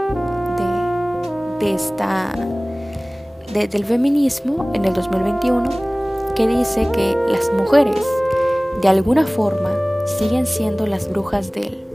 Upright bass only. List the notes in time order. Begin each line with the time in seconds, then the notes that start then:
0.09 A#1
2.34 D#2
4.57 G#1
6.81 D#2
8.72 F2
9.06 G2
10.19 F2
11.32 F#2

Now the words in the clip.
de, esta del feminismo en el 2021 que dice que las mujeres de alguna forma siguen siendo las brujas del